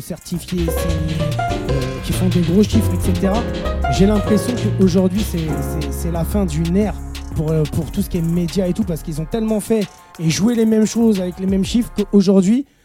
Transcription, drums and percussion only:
0.57 brush sweep soft
0.57 kick soft
0.57 snare soft
0.77 snare medium
0.88 kick soft
0.88 snare medium
0.88 hi-hat pedal medium
1.07 snare soft
1.18 brush sweep soft
1.18 kick soft
1.18 snare soft
1.49 kick soft
1.49 snare soft
1.49 hi-hat pedal soft
1.68 kick medium
1.68 ride medium
1.80 brush sweep soft
2.11 kick soft
2.11 snare medium
2.11 hi-hat pedal medium
2.30 snare soft
2.42 brush sweep soft
2.42 kick soft
2.42 snare soft
2.72 kick soft
2.72 snare medium
2.72 hi-hat pedal soft
3.03 brush sweep medium
3.03 kick soft
3.03 snare soft
3.34 kick soft
3.34 snare medium
3.34 hi-hat pedal medium
3.53 snare soft
3.64 brush sweep soft
3.64 kick soft
3.64 snare soft
3.94 kick soft
3.94 snare medium
3.94 hi-hat pedal soft
4.14 snare soft
4.26 brush sweep soft
4.26 kick soft
4.26 snare soft
4.56 kick soft
4.56 snare medium
4.56 hi-hat pedal medium
4.87 brush sweep soft
4.87 kick soft
4.87 snare soft
5.17 kick soft
5.17 snare medium
5.17 hi-hat pedal medium
5.37 snare soft

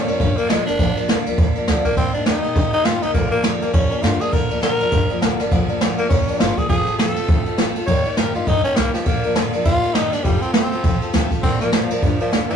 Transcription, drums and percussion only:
0.08 ride medium
0.20 kick loud
0.20 ride medium
0.38 ride medium
0.50 snare loud
0.50 ride medium
0.67 snare soft
0.67 ride medium
0.79 kick loud
0.79 ride medium
0.97 ride medium
1.09 snare loud
1.09 ride medium
1.26 ride medium
1.38 kick loud
1.38 ride loud
1.55 ride medium
1.68 snare medium
1.68 ride medium
1.85 kick medium
1.85 ride medium
1.97 kick loud
1.97 ride loud
2.14 ride medium
2.26 snare loud
2.26 ride medium
2.44 ride medium
2.56 kick loud
2.56 ride medium
2.73 ride medium
2.85 snare loud
2.85 ride medium
3.02 ride medium
3.14 kick loud
3.14 ride medium
3.32 ride medium
3.44 snare loud
3.44 ride medium
3.62 ride medium
3.74 kick loud
3.74 ride medium
3.92 ride medium
4.04 snare loud
4.04 ride medium
4.21 ride medium
4.33 kick loud
4.33 ride medium
4.51 ride medium
4.63 snare loud
4.63 ride medium
4.80 ride medium
4.92 kick loud
4.92 ride loud
5.10 ride medium
5.22 snare loud
5.22 ride medium
5.40 snare soft
5.40 ride medium
5.51 kick loud
5.51 ride medium
5.69 ride medium
5.81 snare loud
5.81 ride medium
5.98 ride medium
6.10 kick loud
6.10 ride medium
6.28 ride medium
6.40 snare loud
6.40 ride medium
6.58 kick medium
6.58 ride medium
6.70 kick loud
6.70 ride medium
6.87 ride medium
6.99 snare loud
6.99 ride medium
7.16 ride medium
7.29 kick loud
7.29 ride medium
7.46 ride medium
7.58 snare loud
7.58 ride medium
7.76 ride medium
7.87 kick loud
7.87 ride loud
8.05 ride medium
8.17 snare loud
8.17 ride medium
8.35 ride medium
8.47 kick loud
8.47 ride medium
8.64 ride medium
8.76 snare loud
8.76 ride medium
8.94 snare soft
8.94 ride medium
9.06 kick loud
9.06 ride medium
9.23 ride medium
9.36 snare loud
9.36 ride medium
9.53 ride medium
9.65 kick loud
9.65 ride medium
9.83 ride medium
9.95 snare loud
9.95 ride medium
10.13 snare soft
10.13 ride medium
10.25 kick loud
10.25 ride medium
10.42 ride medium
10.54 snare loud
10.54 ride medium
10.72 ride medium
10.84 kick loud
10.84 ride medium
11.02 ride medium
11.14 snare loud
11.14 ride medium
11.31 kick medium
11.31 ride medium
11.43 kick loud
11.43 crash loud
11.61 snare soft
11.61 ride medium
11.73 snare loud
11.73 ride medium
11.90 ride medium
12.02 kick loud
12.02 ride medium
12.20 ride medium
12.33 snare medium
12.33 ride medium
12.50 ride medium

